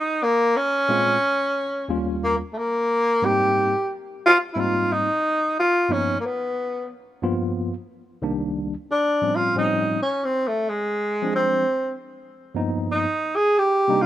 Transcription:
0.00 0.25 D#4 loud
0.23 0.58 A#3 loud
0.57 1.98 C#4 loud
0.88 1.15 A#2 medium
0.88 1.15 G#3 medium
0.88 1.15 C4 medium
0.88 1.16 C#4 medium
0.88 1.16 F4 medium
1.88 2.39 D#2 medium
1.88 2.40 G3 medium
1.88 2.40 A#3 medium
1.88 2.40 C#4 medium
1.88 2.40 F4 medium
2.23 2.36 A#3 medium
2.53 2.59 A3 medium
2.58 3.26 A#3 loud
3.22 3.73 G#2 medium
3.22 3.73 G3 medium
3.22 3.73 A#3 medium
3.22 3.73 C4 medium
3.22 3.74 D#4 medium
3.22 3.90 G4 loud
4.26 4.38 F4 loud
4.53 5.06 G#2 medium
4.53 5.06 G3 medium
4.53 5.07 A#3 medium
4.53 5.07 C4 medium
4.53 5.07 D#4 medium
4.53 4.61 E4 medium
4.59 4.94 F4 loud
4.93 5.58 D#4 loud
5.59 5.94 F4 loud
5.89 6.15 G2 medium
5.89 6.15 F3 medium
5.89 6.16 A#3 medium
5.89 6.16 B3 medium
5.89 6.19 C#4 medium
5.89 6.16 D#4 medium
6.20 6.27 A#3 medium
6.26 6.91 B3 medium
7.22 7.73 G2 medium
7.22 7.73 F3 medium
7.22 7.73 A#3 medium
7.22 7.73 B3 medium
7.22 7.73 F4 medium
8.22 8.73 C2 medium
8.22 8.73 D#3 medium
8.22 8.73 G3 medium
8.22 8.73 A#3 medium
8.22 8.73 D4 medium
8.91 9.37 D4 loud
9.22 9.54 A2 medium
9.22 9.54 F3 medium
9.22 9.55 G3 medium
9.22 9.55 C4 medium
9.22 9.56 C#4 medium
9.36 9.57 F4 loud
9.55 9.97 A2 medium
9.55 9.98 F3 medium
9.55 9.98 G3 medium
9.55 9.98 C4 medium
9.55 9.98 C#4 medium
9.55 9.98 D#4 medium
10.02 10.26 C#4 medium
10.25 10.49 C4 medium
10.48 10.70 A3 medium
10.69 11.35 G#3 medium
11.22 11.64 F3 medium
11.22 11.64 G#3 medium
11.22 11.65 C4 medium
11.22 11.65 D4 medium
11.36 11.97 C4 medium
12.55 13.06 G2 medium
12.55 13.06 F3 medium
12.55 13.06 A#3 medium
12.55 13.06 B3 medium
12.55 13.07 D#4 medium
12.91 13.38 D#4 loud
13.36 13.60 G#4 loud
13.58 14.04 G4 loud
13.88 14.06 C3 medium
13.88 14.06 G3 medium
13.88 14.06 A#3 medium
13.88 14.06 D4 medium
13.88 14.06 D#4 medium
14.02 14.06 F4 medium

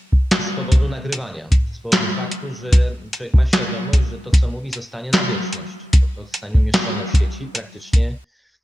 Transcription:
0.12 kick medium
0.31 snare loud
0.31 closed hi-hat medium
0.72 kick medium
0.72 closed hi-hat medium
1.12 closed hi-hat medium
1.51 kick medium
1.51 closed hi-hat medium
1.92 snare loud
1.92 closed hi-hat medium
2.32 closed hi-hat medium
2.72 kick loud
2.72 closed hi-hat medium
3.13 closed hi-hat medium
3.34 kick medium
3.53 snare loud
3.53 closed hi-hat medium
3.93 kick medium
3.93 closed hi-hat medium
4.33 kick medium
4.33 closed hi-hat medium
4.73 closed hi-hat medium
5.13 snare loud
5.13 closed hi-hat medium
5.53 closed hi-hat medium
5.93 kick medium
5.93 closed hi-hat medium
6.34 closed hi-hat medium
6.54 kick medium
6.74 snare loud
6.74 closed hi-hat medium
7.14 kick medium
7.14 closed hi-hat medium
7.55 closed hi-hat medium
7.93 kick medium
7.93 closed hi-hat medium

